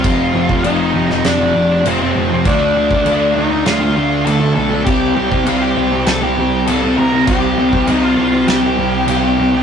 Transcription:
<<
  \new Staff \with { instrumentName = "Lead electric guitar" } { \time 4/4 \key c \dorian \tempo 4 = 100 f'4 ees'4 d'4 c'4 | d'4. ees'8 f'4 a'8 a'8 | g'8 g'8 f'16 g'8. a'16 g'8. a'8 bes'8 | g'4 ees'16 f'8. g'4 g'4 | }
  \new Staff \with { instrumentName = "Distorted electric guitar" } { \clef bass \time 4/4 \key c \dorian <f, c f>8 <f, c f>16 <c f>16 <f, c f>8 <f, c f>16 <c f>8 <c f>16 <f, c f>8 <f, c f>16 <c f>16 <f, c f>16 <c f>16 | <d a d'>8 <d a d'>16 <a d'>16 <d a d'>8 <d a d'>16 <a d'>8 <a d'>16 <d a d'>8 <d a d'>16 <a d'>16 <d a d'>16 <a d'>16 | <c g c'>8 <c g c'>16 <g c'>16 <c g c'>8 <c g c'>16 <g c'>8 <g c'>16 <c g c'>8 <c g c'>16 <g c'>16 <c g c'>16 <g c'>16 | <c g c'>8 <c g c'>16 <g c'>16 <c g c'>8 <c g c'>16 <g c'>8 <g c'>16 <c g c'>8 <c g c'>16 <g c'>16 <c g c'>16 <g c'>16 | }
  \new Staff \with { instrumentName = "Picked electric bass" } { \clef bass \time 4/4 \key c \dorian f,,8 f,,8 f,,8 f,,8 f,,8 f,,8 f,,8 f,,8 | d,8 d,8 d,8 d,8 d,8 d,8 d,8 b,,8 | c,8 c,8 c,8 c,8 c,8 c,8 c,8 c,8 | c,8 c,8 c,8 c,8 c,8 c,8 c,8 c,8 | }
  \new DrumStaff \with { instrumentName = "Drums" } \drummode { \time 4/4 <cymc bd>8. bd16 cymc8. sn16 <cymc sn>4 cymc4 | <cymc bd>8. bd16 cymc4 <cymc sn>4 cymc4 | <cymc bd>8. bd16 cymc4 <cymc sn>4 cymc4 | <cymc bd>8. bd16 cymc4 <cymc sn>4 cymc4 | }
>>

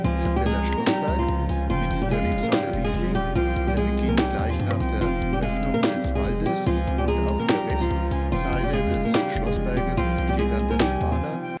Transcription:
<<
  \new Staff \with { instrumentName = "Flute" } { \time 4/4 \key f \minor \tempo 4 = 145 aes''4 bes''2~ bes''8 aes''8 | g''4 f''2 r4 | g''4 aes''2~ aes''8 g''8 | g''4 f''2 r4 |
aes''4 bes''2~ bes''8 aes''8 | g''4 f''2 r4 | g''4 aes''2~ aes''8 g''8 | }
  \new Staff \with { instrumentName = "Nylon-string guitar" } { \time 4/4 \key f \minor <f f'>8. <g g'>16 <aes aes'>8. <bes bes'>16 <g g'>8. <f f'>4~ <f f'>16 | <f f'>8. <g g'>16 <aes aes'>8. <bes bes'>16 <g g'>8. <aes aes'>8. <g g'>8 | <f f'>8. <g g'>16 <aes aes'>8. <bes bes'>16 <g g'>8. <f f'>4~ <f f'>16 | <f f'>8. <g g'>16 <aes aes'>8. <bes bes'>16 <g g'>8. <aes aes'>8. <g g'>8 |
<f f'>8. <g g'>16 <aes aes'>8. <bes bes'>16 <g g'>8. <f f'>4~ <f f'>16 | <f f'>8. <g g'>16 <aes aes'>8. <bes bes'>16 <g g'>8. <aes aes'>8. <g g'>8 | <f f'>8. <g g'>16 <aes aes'>8. <bes bes'>16 <g g'>8. <f f'>4~ <f f'>16 | }
  \new Staff \with { instrumentName = "Ambient pad" } { \time 4/4 \key f \minor << { f'1 | f'1 | r1 | f'1~ |
f'1~ | f'1 | r1 | } \\ { <des des'>1 | <f c'>1 | <c c' ees'>1 | f1 |
<des des'>1 | <f c'>1 | <c ees'>1 | } >> }
  \new Staff \with { instrumentName = "808-style bass" } { \clef bass \time 4/4 \key f \minor des,8 des,4~ des,16 r8. des,8 des,8 des,8 | f,,8 f,,8. f,16 f,,16 r8. f,,8 f,,8 ees,,16 f,,16 | c,8 c,2 ees,8 g,8 c,8 | f,,8 f,,4~ f,,16 r8. c,8 f,,8 r8 |
des,8 des,4~ des,16 r8. des,8 des,8 des,8 | f,,8 f,,8. f,16 f,,16 r8. f,,8 f,,8 ees,,16 f,,16 | c,8 c,2 ees,8 r4 | }
  \new DrumStaff \with { instrumentName = "Drums" } \drummode { \time 4/4 hh8 hh8 hh8 hh8 <hh sn>8 hh8 hh8 hho8 | hh8 hh8 hh8 hh8 <hh sn>8 hh8 hh8 hh8 | hh8 hh8 hh8 hh8 <hh sn>8 hh8 hh16 ss16 hho8 | hh8 hh8 hh8 hh8 <hh sn>8 hh8 hh8 hh8 |
hh8 hh8 hh8 hh8 <hh sn>8 hh8 hh8 hho8 | hh8 hh8 hh8 hh8 <hh sn>8 hh8 hh8 hh8 | hh8 hh8 hh8 hh8 <hh sn>8 hh8 r4 | }
>>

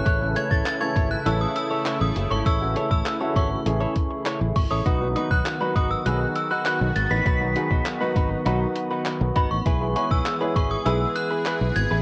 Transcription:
<<
  \new Staff \with { instrumentName = "Synth bell" } { \time 4/4 \key a \lydian \tempo 4 = 100 fis'''8 gis'''16 a'''16 a'''16 gis'''8 fis'''16 e'''16 dis'''16 e'''8. dis'''8 cis'''16 | e'''8. e'''8. cis'''4. r8 cis'''16 dis'''16~ | dis'''8 dis'''16 fis'''8. dis'''16 e'''16 fis'''8 e'''16 fis'''16 fis'''8 a'''16 b'''16 | b'''2. r8 b''16 cis'''16~ |
cis'''8 cis'''16 e'''8. cis'''16 dis'''16 e'''8 fis'''4 gis'''8 | }
  \new Staff \with { instrumentName = "Clean electric guitar" } { \time 4/4 \key a \lydian <e' a' cis''>16 r16 <e' a' cis''>16 <e' a' cis''>16 r16 <e' a' cis''>16 <e' a' cis''>16 r16 <e' a' cis''>16 r8 <e' a' cis''>16 <e' a' cis''>16 r8 <e' a' cis''>16 | <e' a' cis''>16 r16 <e' a' cis''>16 <e' a' cis''>16 r16 <e' a' cis''>16 <e' a' cis''>16 r8 <e' a' cis''>16 r8 <e' a' cis''>16 r8 <e' a' cis''>16 | <dis' fis' b'>16 r16 <dis' fis' b'>16 <dis' fis' b'>16 r16 <dis' fis' b'>16 <dis' fis' b'>16 r16 <dis' fis' b'>16 r8 <dis' fis' b'>16 <dis' fis' b'>16 r8 <dis' fis' b'>16 | <dis' fis' b'>16 r16 <dis' fis' b'>16 <dis' fis' b'>16 r16 <dis' fis' b'>16 <dis' fis' b'>16 r16 <dis' fis' b'>16 r8 <dis' fis' b'>16 r8 <dis' fis' b'>16 r16 |
<e' gis' b'>16 r16 <e' gis' b'>16 <e' gis' b'>16 r16 <e' gis' b'>16 <e' gis' b'>16 r16 <e' gis' b'>16 r8 <e' gis' b'>16 <e' gis' b'>16 r8 <e' gis' b'>16 | }
  \new Staff \with { instrumentName = "Grand piano" } { \time 4/4 \key a \lydian r16 <e a cis' e' a'>16 <e a cis' e'>8 r16 <e a cis' e' a'>8 r16 <e a cis' e' a'>4.~ <e a cis' e' a'>16 r16 | r16 <e a cis' e' fis'>16 <e a cis' e' a'>8 r16 <e a cis' e' fis'>8 r16 <e a cis' e' gis'>4.~ <e a cis' e' gis'>16 r16 | r16 <fis b dis' fis' b'>16 <fis b dis' fis' b'>8 r16 <fis b dis' fis' b'>8 r16 <fis b dis' fis' gis'>4.~ <fis b dis' fis' gis'>16 r16 | r16 <fis b dis' fis' b'>16 <fis b dis' fis' gis'>8 r16 <fis b dis' fis' b'>8 r16 <fis b dis' fis' b'>4.~ <fis b dis' fis' b'>16 r16 |
r16 <gis b e' gis' b'>16 <gis b e' gis' cis''>8 r16 <gis b e' gis' cis''>8 r16 <gis b e' gis' b'>4.~ <gis b e' gis' b'>16 r16 | }
  \new Staff \with { instrumentName = "Analog synth pad" } { \time 4/4 \key a \lydian << { <cis e'>1~ | <cis e'>1 | <dis fis'>1~ | <dis fis'>1 |
<e gis'>1 | } \\ { a1~ | a1 | b1~ | b1~ |
b1 | } >> }
  \new Staff \with { instrumentName = "Fingered electric bass" } { \clef bass \time 4/4 \key a \lydian a,,8. a,,16 r8 gis,,8 a,,8 r8. a,,16 fis,,16 gis,,16 | a,,8. a,,16 r8 gis,,8 a,,8 r8. a,,16 gis,,16 a,,16 | b,,8. b,,16 r8 gis,,8 b,,8 r8. b,,16 gis,,16 a,,16 | b,,8. b,,16 r8 gis,,8 b,,8 r8. b,,16 gis,,16 a,,16 |
b,,8. b,,16 r8 gis,,8 b,,8 r8. b,,16 gis,,16 a,,16 | }
  \new DrumStaff \with { instrumentName = "Drums" } \drummode { \time 4/4 <hh bd>8 hh16 bd16 <hc hh>8 <hh bd>8 hh8 hh8 <hc hh>8 hh8 | <hh bd>8 hh16 bd16 <hc hh>8 <hh bd>8 hh8 <hh bd>8 <hc hh>8 <hho bd>8 | <hh bd>8 hh16 bd16 <hc hh>8 <hh bd>8 hh8 hh8 <hc hh>8 hh8 | <hh bd>8 hh16 bd16 <hc hh>8 <hh bd>8 hh8 hh8 <hc hh>8 <hh bd>8 |
<hh bd>8 hh16 bd16 <hc hh>8 <hh bd>8 hh8 hh8 <hc hh>8 hh8 | }
>>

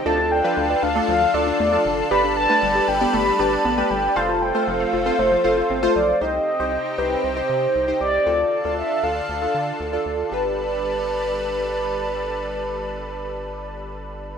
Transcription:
<<
  \new Staff \with { instrumentName = "Soft synth lead" } { \time 4/4 \key g \mixolydian \tempo 4 = 117 a''8 g''4 f''8 f''8 d''8 d''8. r16 | b''8 a''4 g''8 b''8 a''4 g''8 | a''8 g''8 f''4 c''4. d''8 | ees''4. b'8 c''4. d''8~ |
d''4 e''8 f''2 r8 | b'1~ | b'1 | }
  \new Staff \with { instrumentName = "Synth keys" } { \time 4/4 \key g \mixolydian <d' f' a'>8. <d' f' b'>8. r16 <d' f' a'>8. <d' f' a'>8. <d' f' a'>8. | <d' g' b'>8. <d' g' b'>8. r16 <d' g' d''>8. <d' g' b'>8. <d' g' b'>8. | <f' a' c''>8. <f' a' c''>8. r16 <f' a' c''>8. <f' a' c''>8. <f' a' c''>8. | <ees' g' c''>8. <ees' g' c''>8. <ees' g' c''>8. <ees' g' c''>8. r16 <ees' g' c''>8. |
<d' f' a'>8. <d' f' a'>8. <d' f' a'>8. <d' f' a'>8. r16 <d' f' a'>8. | <d' g' b'>1~ | <d' g' b'>1 | }
  \new Staff \with { instrumentName = "Analog synth pad" } { \time 4/4 \key g \mixolydian << { <d f' a'>1 | <g b'>1 | <c' f'>1 | <c ees' g'>1 |
<d f' a'>1 | <g d' a' b'>1~ | <g d' a' b'>1 | } \\ { d'1~ | d'1 | a1 | c'1 |
d'1 | r1 | r1 | } >> }
  \new Staff \with { instrumentName = "Synth pluck" } { \time 4/4 \key g \mixolydian d''16 d'16 r16 f16 d16 d''16 d'16 a16 f16 d16 d''16 d'16 a16 f16 d16 r16 | g'16 d'16 r16 a16 g16 g'16 d'16 b16 a16 g16 g'16 d'16 b16 a16 g16 r16 | f''16 f'16 r16 a16 f16 f''16 f'16 c'16 a16 f16 f''16 f'16 c'16 a16 f16 r16 | r1 |
r1 | r1 | r1 | }
  \new Staff \with { instrumentName = "Analog synth bass" } { \clef bass \time 4/4 \key g \mixolydian d,4 d,8 d,8 d,8 d,8 e,8 f,,8 | g,,4 g,,8 g,,8 g,,8 g,,8 a,,8 g,,8 | f,,4 f,,8 f,,8 f,,8 f,,8 g,,8 b,,8 | c,8 r16 c,8 r16 c,8 c,8 c8 c,8 c,8 |
d,8 r16 d,8 r16 d,8 d,8 d8 d,8 d,8 | g,,1~ | g,,1 | }
>>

